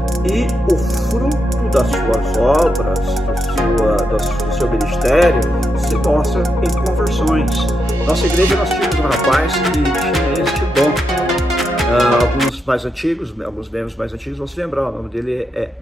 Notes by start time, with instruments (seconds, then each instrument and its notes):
Already playing: sub bass A#1, ambient pad C#3 G#3 A#3 F5, supersaw synth A#3 F4 C5 C#5 G#5, synth keys C#4 G#4 A#4 F5
0.08 closed hi-hat
0.12 closed hi-hat
0.15 closed hi-hat
0.29 closed hi-hat
0.49 closed hi-hat
0.70 closed hi-hat
0.90 closed hi-hat
0.94 closed hi-hat
0.97 closed hi-hat
1.11 closed hi-hat
1.32 closed hi-hat
1.52 closed hi-hat
1.73 closed hi-hat
1.76 closed hi-hat
1.79 closed hi-hat
1.91 sub bass F#1, supersaw synth F#3 F#4 A#4 F5 G#5, ambient pad F#3, synth keys C#4 F#4 A#4, synth arpeggio sound A#4, closed hi-hat
1.95 synth keys F5
2.05 synth arpeggio sound C#5
2.14 synth arpeggio sound A#4, closed hi-hat
2.25 synth arpeggio sound C#5
2.34 synth arpeggio sound F#5, closed hi-hat
2.46 synth arpeggio sound C#5
2.55 synth arpeggio sound F#5, closed hi-hat
2.59 closed hi-hat
2.62 closed hi-hat
2.66 synth arpeggio sound E6
2.75 synth arpeggio sound A#4, closed hi-hat
2.87 synth arpeggio sound C#5
2.96 synth arpeggio sound A#4, closed hi-hat
3.07 synth arpeggio sound C#5
3.16 synth arpeggio sound F#5, closed hi-hat
3.28 synth arpeggio sound C#5
3.37 synth arpeggio sound F#5, closed hi-hat
3.41 closed hi-hat
3.44 closed hi-hat
3.49 synth arpeggio sound E6
3.56 sub bass F1, supersaw synth F3 F4 C5 D#5 G#5, ambient pad G#3 C5, synth keys C#4 G#4 C5 F5, synth arpeggio sound G#4, closed hi-hat
3.69 synth arpeggio sound C5
3.78 synth arpeggio sound G#4, closed hi-hat
3.89 synth arpeggio sound C5
3.99 synth arpeggio sound F5, closed hi-hat
4.10 synth arpeggio sound C5
4.19 synth arpeggio sound F5, closed hi-hat
4.23 closed hi-hat
4.26 closed hi-hat
4.31 synth arpeggio sound C#6
4.40 synth arpeggio sound G#4, closed hi-hat
4.51 synth arpeggio sound C5
4.60 synth arpeggio sound G#4, closed hi-hat
4.71 synth arpeggio sound C5
4.81 synth arpeggio sound F5, closed hi-hat
4.92 synth arpeggio sound C5
5.01 synth arpeggio sound F5, closed hi-hat
5.05 closed hi-hat
5.08 closed hi-hat
5.13 synth arpeggio sound C#6
5.20 sub bass A#1, supersaw synth A#3 F4 C5 C#5 G#5, ambient pad A#3, synth keys C#4 G#4 A#4 F5, synth arpeggio sound G#4, closed hi-hat
5.33 synth arpeggio sound A#4
5.42 synth arpeggio sound G#4, closed hi-hat
5.54 synth arpeggio sound A#4
5.63 synth arpeggio sound F5, closed hi-hat
5.74 synth arpeggio sound A#4
5.83 synth arpeggio sound F5, closed hi-hat
5.87 closed hi-hat
5.90 closed hi-hat
5.95 synth arpeggio sound C#6
6.04 synth arpeggio sound G#4, closed hi-hat
6.16 synth arpeggio sound A#4
6.25 synth arpeggio sound G#4, closed hi-hat
6.36 synth arpeggio sound A#4
6.45 synth arpeggio sound F5, closed hi-hat
6.57 synth arpeggio sound A#4
6.66 synth arpeggio sound F5, closed hi-hat
6.69 closed hi-hat
6.72 closed hi-hat
6.77 synth arpeggio sound C#6
6.86 synth arpeggio sound G#4, closed hi-hat
6.98 synth arpeggio sound A#4
7.07 synth arpeggio sound G#4, closed hi-hat
7.18 synth arpeggio sound A#4
7.27 synth arpeggio sound F5, closed hi-hat
7.39 synth arpeggio sound A#4
7.48 synth arpeggio sound F5, closed hi-hat
7.52 closed hi-hat
7.55 closed hi-hat
7.59 synth arpeggio sound C#6
7.68 synth arpeggio sound G#4, closed hi-hat, reverse cymbal
7.80 synth arpeggio sound A#4
7.89 synth arpeggio sound G#4, closed hi-hat
8.00 synth arpeggio sound A#4
8.09 synth arpeggio sound F5, closed hi-hat
8.21 synth arpeggio sound A#4
8.30 synth arpeggio sound F5, closed hi-hat
8.34 closed hi-hat
8.37 closed hi-hat
8.41 synth arpeggio sound C#6
8.48 ambient pad C#3 F#3 A#3 F5, supersaw synth F#3 F#4 A#4 F5 G#5, synth keys C#4 F#4 A#4, synth pluck F#4 F#5, kick, clap, closed hi-hat
8.52 synth keys F5
8.71 synth pluck F#4 F#5, closed hi-hat
8.83 supersaw synth F#3 F#4 A#4 F5 G#5, clap
8.92 synth pluck F4 F5, kick, closed hi-hat
9.12 supersaw synth F#3 F#4 A#4 F5 C#6, clap, closed hi-hat
9.16 closed hi-hat
9.19 closed hi-hat
9.24 synth pluck C#4 C#5
9.33 kick, clap, closed hi-hat
9.44 supersaw synth F#3 F#4 A#4 F5 G#5
9.53 synth pluck F4 F5, closed hi-hat
9.65 supersaw synth F#3 F#4 A#4 F5 A#5, clap
9.74 kick, closed hi-hat
9.85 synth pluck F#4 F#5
9.93 supersaw synth F#3 F#4 A#4 F5 G#5, synth keys C#4 F#4 A#4 F5, closed hi-hat
9.98 closed hi-hat
10.01 closed hi-hat
10.13 ambient pad F2 G#3, supersaw synth F3 F4 D#5 G#5, synth keys F4 G#4 C5, synth pluck F4 F5, kick, clap, closed hi-hat
10.17 synth keys C#5
10.36 closed hi-hat
10.47 supersaw synth F3 F4 C5 D#5 G#5, synth pluck G#4 G#5, clap
10.56 kick, closed hi-hat
10.77 supersaw synth F3 F4 C5 D#5 C6, synth pluck G#4 G#5, clap, closed hi-hat
10.81 closed hi-hat
10.84 closed hi-hat
10.97 kick, clap, closed hi-hat
11.09 supersaw synth F3 F4 C5 D#5 G#5, synth pluck F#4 F#5
11.16 synth keys C4 F4 G#4, closed hi-hat
11.20 synth keys C5
11.29 supersaw synth F3 F4 C5 D#5 A#5, synth pluck F4 F5
11.38 kick, closed hi-hat
11.50 synth pluck F4 F5
11.59 supersaw synth F3 F4 C5 D#5 F5, clap, closed hi-hat
11.63 closed hi-hat
11.65 closed hi-hat
11.77 synth keys A#3 F4 G#4, supersaw synth A#3 F4 C5 C#5 G#5, ambient pad A#3, synth pluck G#4 G#5, kick, clap, closed hi-hat
11.81 synth keys C#5
12.00 synth pluck G#4 G#5, closed hi-hat
12.12 supersaw synth A#3 F4 C5 C#5 G#5
12.20 synth pluck F4 F5, kick, closed hi-hat
12.41 supersaw synth A#3 F4 C5 C#5 C6, clap, closed hi-hat
12.45 closed hi-hat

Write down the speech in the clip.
E o fruto das suas obras, do, sua, do, seu ministério, se mostra em conversões. Nossa igreja nós tínhamos um rapaz que tinha este dom. Uh, alguns mais antigos, alguns membros mais antigos vão se lembrar, o nome dele é